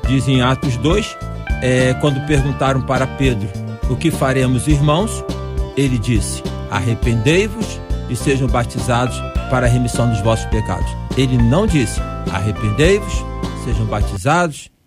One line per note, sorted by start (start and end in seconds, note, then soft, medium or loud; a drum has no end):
0.03 0.23 D2 medium
0.03 0.62 D3 medium
0.03 0.62 F3 medium
0.03 0.63 D4 medium
0.03 0.62 E4 medium
0.03 0.62 A4 medium
0.03 0.13 E5 medium
0.03 kick medium
0.03 closed hi-hat medium
0.33 0.53 D2 medium
0.33 0.89 D5 medium
0.33 closed hi-hat medium
0.62 1.00 D2 medium
0.62 0.92 D3 medium
0.62 0.90 F3 medium
0.62 0.91 D4 medium
0.62 0.91 E4 medium
0.62 0.92 A4 medium
0.62 snare loud
0.62 closed hi-hat medium
0.90 1.35 F3 medium
0.90 1.35 D4 medium
0.90 1.34 E4 medium
0.90 1.33 A4 medium
0.90 1.47 E5 medium
0.90 kick medium
0.90 closed hi-hat soft
1.21 1.40 A1 medium
1.21 closed hi-hat medium
1.34 1.49 D4 soft
1.34 1.50 E4 soft
1.34 1.50 A4 soft
1.47 1.69 D2 medium
1.47 1.64 F3 medium
1.47 1.65 D4 medium
1.47 1.64 E4 medium
1.47 1.76 G5 medium
1.47 kick medium
1.47 closed hi-hat medium
1.52 1.63 A4 medium
1.64 1.77 D4 soft
1.64 1.78 E4 soft
1.64 1.78 A4 soft
1.78 1.98 D2 medium
1.78 2.08 D3 medium
1.78 2.06 F3 medium
1.78 2.07 D4 medium
1.78 2.08 E4 medium
1.78 2.08 A4 medium
1.78 2.06 F5 medium
1.78 snare medium
1.78 closed hi-hat medium
2.07 2.28 D3 medium
2.07 2.23 F3 medium
2.07 2.23 D4 medium
2.07 2.22 E4 medium
2.07 2.21 A4 medium
2.07 2.37 G5 medium
2.07 closed hi-hat medium
2.22 2.38 D4 soft
2.22 2.38 E4 soft
2.22 2.37 A4 soft
2.37 2.56 D2 medium
2.37 2.93 D3 medium
2.37 2.95 G3 medium
2.37 2.94 A#3 medium
2.37 2.95 D4 medium
2.37 2.95 A#4 medium
2.37 2.94 A5 loud
2.37 kick medium
2.37 closed hi-hat medium
2.66 2.85 D2 medium
2.66 closed hi-hat medium
2.95 3.14 D2 medium
2.95 3.24 D3 medium
2.95 3.22 G3 medium
2.95 3.23 A#3 medium
2.95 3.24 D4 medium
2.95 3.25 A#4 medium
2.95 3.49 G5 medium
2.95 snare loud
2.95 closed hi-hat medium
3.24 3.44 G2 medium
3.24 3.68 G3 medium
3.24 3.68 A#3 medium
3.24 3.67 D4 medium
3.24 3.66 A#4 medium
3.24 kick medium
3.24 closed hi-hat medium
3.54 3.73 A2 medium
3.54 closed hi-hat medium
3.67 3.81 A#3 soft
3.67 3.82 D4 soft
3.67 3.83 A#4 medium
3.82 4.02 D2 medium
3.82 3.97 G3 medium
3.82 3.97 A#3 medium
3.82 3.98 D4 medium
3.82 3.96 A#4 medium
3.82 kick medium
3.82 closed hi-hat medium
3.97 4.11 A#3 soft
3.97 4.12 D4 soft
3.97 4.12 A#4 soft
4.12 4.31 D2 medium
4.12 4.41 D3 medium
4.12 4.40 G3 medium
4.12 4.41 A#3 medium
4.12 4.41 D4 medium
4.12 4.42 A#4 medium
4.12 snare medium
4.12 closed hi-hat medium
4.41 4.60 D2 medium
4.41 4.56 G3 medium
4.41 4.56 A#3 medium
4.41 4.56 D4 medium
4.41 4.54 A#4 medium
4.41 closed hi-hat medium
4.56 4.72 A#3 soft
4.56 4.71 D4 medium
4.56 4.70 A#4 medium
4.70 4.89 C2 medium
4.70 5.28 C3 medium
4.70 5.29 G3 medium
4.70 5.29 D4 medium
4.70 5.29 E4 medium
4.70 5.30 G4 medium
4.70 kick medium
4.70 closed hi-hat medium
5.00 5.18 C2 medium
5.00 closed hi-hat medium
5.28 5.66 C2 medium
5.28 5.58 C3 medium
5.28 5.57 G3 medium
5.28 5.58 D4 medium
5.28 5.59 E4 medium
5.28 5.59 G4 medium
5.28 snare loud
5.28 closed hi-hat medium
5.57 5.73 G3 medium
5.57 5.73 D4 medium
5.57 5.73 E4 medium
5.57 5.72 G4 medium
5.57 kick medium
5.57 closed hi-hat medium
5.73 6.03 D4 soft
5.73 6.02 E4 soft
5.73 6.01 G4 medium
5.86 6.05 G1 medium
5.86 closed hi-hat medium
6.02 6.16 D4 soft
6.02 6.16 E4 medium
6.02 6.16 G4 soft
6.15 6.35 C2 medium
6.15 6.44 G3 medium
6.15 6.45 D4 medium
6.15 6.45 E4 medium
6.15 6.45 G4 medium
6.15 kick medium
6.15 closed hi-hat medium
6.44 6.64 C2 medium
6.44 6.74 C3 medium
6.44 6.72 G3 medium
6.44 6.73 D4 medium
6.44 6.74 E4 medium
6.44 6.74 G4 medium
6.44 snare medium
6.44 closed hi-hat medium
6.73 6.93 C3 medium
6.73 6.88 G3 medium
6.73 6.89 D4 medium
6.73 6.88 E4 medium
6.73 6.87 G4 medium
6.73 closed hi-hat medium
6.88 7.03 D4 soft
6.88 7.04 E4 soft
6.88 7.03 G4 medium
7.02 7.22 F1 medium
7.02 7.60 F3 medium
7.02 7.61 C4 medium
7.02 7.61 D4 medium
7.02 7.62 A4 medium
7.02 kick loud
7.02 closed hi-hat medium
7.32 7.51 F1 medium
7.32 closed hi-hat medium
7.61 7.80 F1 medium
7.61 7.90 F3 medium
7.61 7.90 C4 medium
7.61 7.91 D4 medium
7.61 7.91 A4 medium
7.61 snare loud
7.61 closed hi-hat medium
7.90 8.09 A#1 medium
7.90 8.20 F3 medium
7.90 8.19 C4 medium
7.90 8.21 D4 medium
7.90 8.20 A4 medium
7.90 kick medium
7.90 closed hi-hat medium
8.19 8.39 C2 medium
8.19 8.34 C3 medium
8.19 8.34 G3 medium
8.19 8.34 C4 medium
8.19 8.34 E4 medium
8.19 8.33 G4 medium
8.19 closed hi-hat medium
8.34 8.49 C4 soft
8.34 8.49 E4 soft
8.34 8.49 G4 soft
8.48 8.67 C2 medium
8.48 8.78 G3 medium
8.48 8.78 C4 medium
8.48 8.79 E4 medium
8.48 8.79 G4 medium
8.48 kick medium
8.48 closed hi-hat medium
8.77 8.97 C2 medium
8.77 9.07 C3 medium
8.77 9.06 G3 medium
8.77 9.07 C4 medium
8.77 9.08 E4 medium
8.77 9.08 G4 medium
8.77 snare medium
8.77 closed hi-hat medium
9.06 9.26 C2 medium
9.06 9.22 G3 medium
9.06 9.22 C4 medium
9.06 9.22 E4 medium
9.06 9.21 G4 medium
9.06 9.37 E5 medium
9.06 closed hi-hat medium
9.22 9.37 C4 soft
9.22 9.37 E4 soft
9.22 9.37 G4 medium
9.35 9.64 A#1 medium
9.35 9.66 A#2 medium
9.35 9.66 D3 medium
9.35 9.64 F3 medium
9.35 9.64 A#3 medium
9.35 9.65 D4 medium
9.35 9.66 A#4 medium
9.35 9.94 F5 medium
9.35 kick loud
9.35 crash medium
9.64 9.93 A#1 medium
9.64 9.94 F3 medium
9.64 9.94 A#3 medium
9.64 9.94 D4 medium
9.64 9.94 A#4 medium
9.64 kick medium
9.64 open hi-hat soft
9.93 10.22 A#1 medium
9.93 10.23 A#2 medium
9.93 10.23 D3 medium
9.93 10.23 F3 medium
9.93 10.23 A#3 medium
9.93 10.24 D4 medium
9.93 10.24 A#4 medium
9.93 10.22 F5 medium
9.93 snare medium
9.93 open hi-hat medium
10.23 10.52 A#1 medium
10.23 10.67 F3 medium
10.23 10.67 A#3 medium
10.23 10.67 D4 medium
10.23 10.65 A#4 medium
10.23 10.51 G5 medium
10.23 open hi-hat soft
10.52 10.80 A#1 medium
10.52 11.39 A#5 loud
10.52 kick loud
10.52 open hi-hat medium
10.67 10.81 F3 soft
10.67 10.81 A#3 soft
10.67 10.82 D4 soft
10.67 10.81 A#4 soft
10.81 11.09 A#1 medium
10.81 11.11 F3 medium
10.81 11.11 A#3 medium
10.81 11.11 D4 medium
10.81 11.11 A#4 medium
10.81 kick medium
10.81 open hi-hat soft
11.10 11.38 A#1 medium
11.10 11.40 A#2 medium
11.10 11.40 D3 medium
11.10 11.38 F3 medium
11.10 11.39 A#3 medium
11.10 11.39 D4 medium
11.10 11.40 A#4 medium
11.10 snare loud
11.10 open hi-hat medium
11.39 11.67 A#1 medium
11.39 11.54 F3 medium
11.39 11.54 A#3 medium
11.39 11.54 D4 medium
11.39 11.53 A#4 medium
11.39 11.70 A5 medium
11.39 kick medium
11.39 open hi-hat medium
11.54 11.69 F3 soft
11.54 11.69 A#3 soft
11.54 11.69 D4 soft
11.54 11.69 A#4 soft
11.68 11.96 A1 medium
11.68 11.97 A3 medium
11.68 11.98 C4 medium
11.68 11.98 E4 medium
11.68 11.99 G4 medium
11.68 11.97 G5 medium
11.68 kick loud
11.68 open hi-hat medium
11.97 12.26 A1 medium
11.97 12.26 A3 medium
11.97 12.26 C4 medium
11.97 12.27 E4 medium
11.97 12.27 G4 medium
11.97 12.26 E5 medium
11.97 kick medium
11.97 open hi-hat medium
12.26 12.55 E2 medium
12.26 12.55 A3 medium
12.26 12.55 C4 medium
12.26 12.56 E4 medium
12.26 12.57 G4 medium
12.26 12.54 E5 medium
12.26 snare loud
12.26 open hi-hat medium
12.56 12.84 A1 medium
12.56 13.00 A3 medium
12.56 13.00 C4 medium
12.56 13.00 E4 medium
12.56 12.98 G4 medium
12.56 12.83 D5 medium
12.56 open hi-hat medium
12.84 13.41 A1 medium
12.84 13.68 C5 medium
12.84 kick loud
12.84 open hi-hat medium
12.99 13.14 C4 soft
12.99 13.15 E4 soft
12.99 13.14 G4 soft
13.14 13.42 A3 medium
13.14 13.43 C4 medium
13.14 13.43 E4 medium
13.14 13.44 G4 medium
13.14 kick medium
13.14 open hi-hat medium
13.42 13.71 A1 medium
13.42 13.72 A3 medium
13.42 13.73 C4 medium
13.42 13.73 E4 medium
13.42 13.73 G4 medium
13.42 snare loud
13.42 open hi-hat medium
13.72 14.00 A1 medium
13.72 13.88 A3 medium
13.72 13.88 C4 medium
13.72 13.87 E4 medium
13.72 13.86 G4 medium
13.72 kick medium
13.72 open hi-hat medium
13.87 14.02 C4 medium
13.87 14.02 E4 medium
13.87 14.02 G4 medium
14.01 14.16 B1 medium
14.01 14.16 B3 medium
14.01 14.16 D4 medium
14.01 14.16 F4 medium
14.01 14.16 G4 loud
14.01 kick loud
14.01 open hi-hat medium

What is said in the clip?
diz em Atos 2, é, quando perguntaram para Pedro o que faremos, irmãos, ele disse: arrependei-vos e sejam batizados para a remissão dos vossos pecados. Ele não disse: arrependei-vos, sejam batizados,